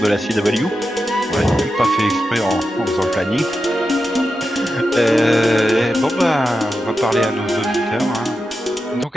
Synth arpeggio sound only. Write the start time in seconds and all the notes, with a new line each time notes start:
0.05 D#4
0.46 F#4
0.71 G#4
0.82 A#4
0.97 A#4
1.33 G#4
1.59 G#4
1.85 D#4
2.10 C#4
2.51 D#4
2.76 F4
2.87 F#4
3.02 F#4
3.38 F4
3.64 F4
3.90 C#4
4.15 C4
4.56 C#4
4.82 F4
4.92 G#4
5.07 G#4
5.44 F4
5.69 F4
5.95 C4
6.20 C4
6.61 D#4
6.87 F4
6.97 G4
7.12 G4
7.49 F4
7.74 F4
8.00 C4
8.26 D#4
8.66 F#4
8.92 G#4